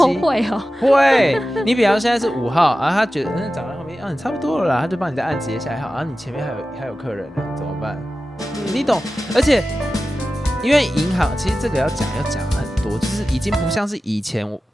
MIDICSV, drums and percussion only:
0, 0, Header, 1, 2, 480
1, 0, Start_track
1, 0, Tempo, 515021
1, 1105, Time_signature, 4, 2, 24, 8
1, 12829, End_track
2, 0, Start_track
2, 0, Title_t, "Drums"
2, 7830, Note_on_c, 9, 38, 45
2, 7923, Note_off_c, 9, 38, 0
2, 7953, Note_on_c, 9, 38, 39
2, 8046, Note_off_c, 9, 38, 0
2, 8069, Note_on_c, 9, 38, 54
2, 8163, Note_off_c, 9, 38, 0
2, 8308, Note_on_c, 9, 38, 62
2, 8402, Note_off_c, 9, 38, 0
2, 8429, Note_on_c, 9, 38, 58
2, 8522, Note_off_c, 9, 38, 0
2, 8549, Note_on_c, 9, 38, 71
2, 8642, Note_off_c, 9, 38, 0
2, 8667, Note_on_c, 9, 38, 71
2, 8760, Note_off_c, 9, 38, 0
2, 8783, Note_on_c, 9, 49, 85
2, 8787, Note_on_c, 9, 82, 57
2, 8788, Note_on_c, 9, 36, 109
2, 8876, Note_off_c, 9, 49, 0
2, 8880, Note_off_c, 9, 82, 0
2, 8881, Note_off_c, 9, 36, 0
2, 8916, Note_on_c, 9, 82, 45
2, 9009, Note_off_c, 9, 82, 0
2, 9031, Note_on_c, 9, 42, 60
2, 9125, Note_off_c, 9, 42, 0
2, 9147, Note_on_c, 9, 82, 46
2, 9241, Note_off_c, 9, 82, 0
2, 9266, Note_on_c, 9, 38, 97
2, 9266, Note_on_c, 9, 42, 87
2, 9275, Note_on_c, 9, 82, 73
2, 9359, Note_off_c, 9, 38, 0
2, 9359, Note_off_c, 9, 42, 0
2, 9369, Note_off_c, 9, 82, 0
2, 9394, Note_on_c, 9, 82, 40
2, 9487, Note_off_c, 9, 82, 0
2, 9503, Note_on_c, 9, 42, 74
2, 9596, Note_off_c, 9, 42, 0
2, 9637, Note_on_c, 9, 82, 40
2, 9731, Note_off_c, 9, 82, 0
2, 9741, Note_on_c, 9, 42, 101
2, 9747, Note_on_c, 9, 82, 59
2, 9750, Note_on_c, 9, 36, 91
2, 9834, Note_off_c, 9, 42, 0
2, 9840, Note_off_c, 9, 82, 0
2, 9843, Note_off_c, 9, 36, 0
2, 9875, Note_on_c, 9, 82, 46
2, 9968, Note_off_c, 9, 82, 0
2, 9991, Note_on_c, 9, 42, 68
2, 10084, Note_off_c, 9, 42, 0
2, 10110, Note_on_c, 9, 82, 41
2, 10204, Note_off_c, 9, 82, 0
2, 10223, Note_on_c, 9, 38, 98
2, 10225, Note_on_c, 9, 42, 85
2, 10238, Note_on_c, 9, 82, 61
2, 10317, Note_off_c, 9, 38, 0
2, 10319, Note_off_c, 9, 42, 0
2, 10331, Note_off_c, 9, 82, 0
2, 10353, Note_on_c, 9, 82, 42
2, 10447, Note_off_c, 9, 82, 0
2, 10462, Note_on_c, 9, 42, 65
2, 10465, Note_on_c, 9, 36, 87
2, 10471, Note_on_c, 9, 82, 42
2, 10555, Note_off_c, 9, 42, 0
2, 10558, Note_off_c, 9, 36, 0
2, 10564, Note_off_c, 9, 82, 0
2, 10597, Note_on_c, 9, 82, 47
2, 10691, Note_off_c, 9, 82, 0
2, 10701, Note_on_c, 9, 42, 81
2, 10704, Note_on_c, 9, 36, 116
2, 10712, Note_on_c, 9, 82, 60
2, 10794, Note_off_c, 9, 42, 0
2, 10797, Note_off_c, 9, 36, 0
2, 10805, Note_off_c, 9, 82, 0
2, 10831, Note_on_c, 9, 82, 44
2, 10924, Note_off_c, 9, 82, 0
2, 10950, Note_on_c, 9, 42, 70
2, 11044, Note_off_c, 9, 42, 0
2, 11064, Note_on_c, 9, 38, 31
2, 11072, Note_on_c, 9, 82, 49
2, 11157, Note_off_c, 9, 38, 0
2, 11165, Note_off_c, 9, 82, 0
2, 11186, Note_on_c, 9, 38, 87
2, 11186, Note_on_c, 9, 42, 77
2, 11192, Note_on_c, 9, 82, 64
2, 11279, Note_off_c, 9, 38, 0
2, 11279, Note_off_c, 9, 42, 0
2, 11286, Note_off_c, 9, 82, 0
2, 11309, Note_on_c, 9, 82, 40
2, 11402, Note_off_c, 9, 82, 0
2, 11422, Note_on_c, 9, 42, 72
2, 11515, Note_off_c, 9, 42, 0
2, 11550, Note_on_c, 9, 82, 43
2, 11644, Note_off_c, 9, 82, 0
2, 11659, Note_on_c, 9, 82, 64
2, 11660, Note_on_c, 9, 42, 92
2, 11667, Note_on_c, 9, 36, 88
2, 11752, Note_off_c, 9, 82, 0
2, 11753, Note_off_c, 9, 42, 0
2, 11760, Note_off_c, 9, 36, 0
2, 11785, Note_on_c, 9, 82, 47
2, 11878, Note_off_c, 9, 82, 0
2, 11903, Note_on_c, 9, 42, 61
2, 11904, Note_on_c, 9, 36, 83
2, 11996, Note_off_c, 9, 42, 0
2, 11997, Note_off_c, 9, 36, 0
2, 12024, Note_on_c, 9, 82, 44
2, 12117, Note_off_c, 9, 82, 0
2, 12141, Note_on_c, 9, 38, 101
2, 12144, Note_on_c, 9, 42, 88
2, 12144, Note_on_c, 9, 82, 64
2, 12235, Note_off_c, 9, 38, 0
2, 12237, Note_off_c, 9, 42, 0
2, 12237, Note_off_c, 9, 82, 0
2, 12263, Note_on_c, 9, 82, 44
2, 12357, Note_off_c, 9, 82, 0
2, 12382, Note_on_c, 9, 42, 70
2, 12383, Note_on_c, 9, 36, 91
2, 12384, Note_on_c, 9, 82, 38
2, 12475, Note_off_c, 9, 42, 0
2, 12476, Note_off_c, 9, 36, 0
2, 12477, Note_off_c, 9, 82, 0
2, 12505, Note_on_c, 9, 82, 48
2, 12599, Note_off_c, 9, 82, 0
2, 12622, Note_on_c, 9, 42, 86
2, 12622, Note_on_c, 9, 82, 62
2, 12623, Note_on_c, 9, 36, 106
2, 12715, Note_off_c, 9, 42, 0
2, 12715, Note_off_c, 9, 82, 0
2, 12716, Note_off_c, 9, 36, 0
2, 12738, Note_on_c, 9, 82, 43
2, 12829, Note_off_c, 9, 82, 0
2, 12829, End_track
0, 0, End_of_file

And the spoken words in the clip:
会哦，会。你比方现在是五号，啊，他觉得嗯长官后面啊你差不多了啦，他就帮你再按直接下一号啊。你前面还有还有客人呢，怎么办？你你懂？而且因为银行其实这个要讲要讲很多，就是已经不像是以前